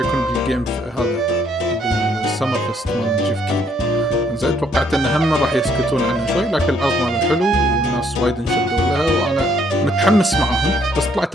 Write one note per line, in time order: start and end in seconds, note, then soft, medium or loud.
0.00 0.79 C2 medium
0.00 0.23 C3 medium
0.00 0.23 G3 medium
0.00 0.23 A#3 medium
0.00 0.23 E4 medium
0.00 0.24 G4 medium
0.00 0.50 C5 medium
0.34 0.45 C3 medium
0.34 0.45 G3 medium
0.34 0.46 A#3 medium
0.34 0.46 E4 medium
0.34 0.46 G4 medium
0.66 0.77 C3 medium
0.66 0.77 G3 medium
0.66 0.77 A#3 medium
0.66 0.77 E4 medium
0.66 0.77 G4 medium
0.97 1.72 F2 medium
0.97 1.17 F3 medium
0.97 1.17 C4 medium
0.97 1.17 E4 medium
0.97 1.17 A4 medium
0.97 1.15 B4 medium
1.18 1.46 D5 medium
1.28 1.39 F3 medium
1.28 1.39 C4 medium
1.28 1.40 E4 medium
1.28 1.40 A4 medium
1.48 1.77 E5 medium
1.60 1.71 F3 medium
1.60 1.71 C4 medium
1.60 1.71 E4 medium
1.60 1.71 A4 medium
1.80 2.20 F#5 loud
1.91 2.66 G#2 medium
1.91 2.11 D#3 medium
1.91 2.11 F#3 medium
1.91 2.11 C4 medium
1.91 2.11 D#4 medium
1.91 2.12 G#4 medium
2.23 2.33 D#3 medium
2.23 2.34 F#3 medium
2.23 2.34 C4 medium
2.23 2.34 D#4 medium
2.23 2.34 G#4 medium
2.44 2.57 D#5 medium
2.54 2.65 D#3 medium
2.54 2.65 F#3 medium
2.54 2.65 C4 medium
2.54 2.65 D#4 medium
2.54 2.65 G#4 medium
2.54 2.80 C5 medium
2.85 3.60 G2 medium
2.85 3.05 D3 medium
2.85 3.06 F#3 medium
2.85 3.06 B3 medium
2.85 3.06 D4 medium
2.85 3.06 G4 medium
2.85 3.03 B4 medium
3.05 3.33 D5 medium
3.18 3.28 D3 medium
3.18 3.28 F#3 medium
3.18 3.28 B3 medium
3.18 3.28 D4 medium
3.18 3.28 G4 medium
3.37 3.52 F#5 medium
3.48 3.59 D3 medium
3.48 3.59 F#3 medium
3.48 3.59 B3 medium
3.48 3.59 D4 medium
3.48 3.59 G4 medium
3.48 3.69 E5 medium
3.68 4.42 D5 medium
3.79 4.04 A#1 medium
3.79 3.99 F3 medium
3.79 3.99 G#3 medium
3.79 3.99 D4 medium
3.79 3.99 F4 medium
3.79 4.00 A#4 medium
4.10 4.37 C2 medium
4.10 4.21 F3 medium
4.10 4.22 G#3 medium
4.10 4.22 D4 medium
4.10 4.22 F4 medium
4.10 4.22 A#4 medium
4.41 4.68 D2 medium
4.41 4.52 F3 medium
4.41 4.52 G#3 medium
4.41 4.53 D4 medium
4.41 4.52 F4 medium
4.41 4.53 A#4 medium
4.72 5.47 D#2 medium
4.72 4.92 D#3 medium
4.72 4.92 G3 medium
4.72 4.93 A#3 medium
4.72 4.93 D4 medium
4.72 4.93 G4 medium
4.72 4.83 G5 medium
4.93 5.25 G5 medium
5.04 5.15 D#3 medium
5.04 5.15 G3 medium
5.04 5.15 A#3 medium
5.04 5.15 D4 medium
5.04 5.15 G4 medium
5.24 5.51 D#5 medium
5.34 5.45 D#3 medium
5.34 5.46 G3 medium
5.34 5.46 A#3 loud
5.34 5.46 D4 medium
5.34 5.46 G4 medium
5.50 5.55 C#5 medium
5.50 5.66 D5 medium
5.65 6.40 C2 medium
5.65 5.86 C3 medium
5.65 5.86 G3 medium
5.65 5.86 A#3 medium
5.65 5.86 E4 medium
5.65 5.87 G4 medium
5.65 5.85 E5 loud
5.83 5.96 D5 medium
5.96 6.08 C3 medium
5.96 6.08 G3 medium
5.96 6.09 A#3 medium
5.96 6.09 E4 medium
5.96 6.09 G4 medium
5.96 6.17 C5 medium
6.16 6.47 E5 medium
6.28 6.39 C3 medium
6.28 6.39 G3 loud
6.28 6.39 A#3 medium
6.28 6.39 E4 loud
6.28 6.39 G4 medium
6.58 7.34 F2 medium
6.58 6.79 F3 medium
6.58 6.80 C4 medium
6.58 6.80 D#4 medium
6.58 6.80 G#4 medium
6.58 6.69 D5 medium
6.80 7.08 D#5 medium
6.90 7.01 F3 medium
6.90 7.01 C4 medium
6.90 7.01 D#4 medium
6.90 7.02 G#4 medium
7.11 7.39 F5 loud
7.21 7.32 F3 medium
7.21 7.33 C4 loud
7.21 7.33 D#4 medium
7.21 7.33 G#4 medium
7.41 7.99 G#5 loud
7.52 8.27 C#2 medium
7.52 7.73 C#3 medium
7.52 7.73 G#3 medium
7.52 7.73 B3 medium
7.52 7.73 F4 medium
7.52 7.73 G#4 medium
7.84 7.95 C#3 medium
7.84 7.95 G#3 medium
7.84 7.95 B3 medium
7.84 7.95 F4 medium
7.84 7.95 G#4 medium
8.15 8.26 C#3 medium
8.15 8.26 G#3 medium
8.15 8.26 B3 medium
8.15 8.26 F4 medium
8.15 8.27 G#4 medium
8.45 8.71 F#2 medium
8.45 8.66 C#3 medium
8.45 8.66 F3 medium
8.45 8.67 A#3 medium
8.45 8.67 C#4 medium
8.45 8.67 F#4 medium
8.45 8.65 F#5 loud
8.67 8.97 F#5 medium
8.77 9.04 F2 medium
8.77 8.88 C#3 medium
8.77 8.89 F3 medium
8.77 8.89 A#3 medium
8.77 8.89 C#4 medium
8.77 8.89 F#4 medium
8.96 9.29 D#5 loud
9.07 9.34 F#2 medium
9.07 9.19 C#3 medium
9.07 9.19 F3 medium
9.07 9.19 A#3 loud
9.07 9.19 C#4 loud
9.07 9.19 F#4 medium
9.27 9.41 C#5 loud
9.38 10.14 G2 medium
9.38 9.59 D3 medium
9.38 9.59 F3 medium
9.38 9.59 B3 medium
9.38 9.60 D4 medium
9.38 9.60 G4 medium
9.38 9.60 F5 loud
9.58 9.72 D#5 medium
9.70 9.81 D3 medium
9.70 9.82 F3 medium
9.70 9.82 B3 medium
9.70 9.82 D4 medium
9.70 9.82 G4 medium
9.70 9.89 D5 medium
9.90 10.19 F5 loud
10.02 10.13 D3 medium
10.02 10.13 F3 medium
10.02 10.13 B3 loud
10.02 10.13 D4 loud
10.02 10.13 G4 medium
10.32 11.08 C2 medium
10.32 10.53 C3 medium
10.32 10.53 G3 medium
10.32 10.54 A#3 medium
10.32 10.54 D#4 medium
10.32 10.54 G4 medium
10.32 10.51 G5 loud
10.52 10.81 G5 loud
10.63 10.75 C3 medium
10.63 10.76 G3 medium
10.63 10.75 A#3 medium
10.63 10.76 D#4 medium
10.63 10.76 G4 medium
10.83 10.95 D#5 medium
10.95 11.06 C3 medium
10.95 11.06 G3 medium
10.95 11.07 A#3 loud
10.95 11.07 D#4 medium
10.95 11.07 G4 medium
10.95 11.22 A#4 medium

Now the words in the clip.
يكون بالجيم هذا بال Summer Fest مال Geoff Keighley زين توقعت انه هم راح يسكتون عنه شوي لكن العرض ماله حلو والناس وايد انشدوا لها وأنا متحمس معاهم. بس طلعت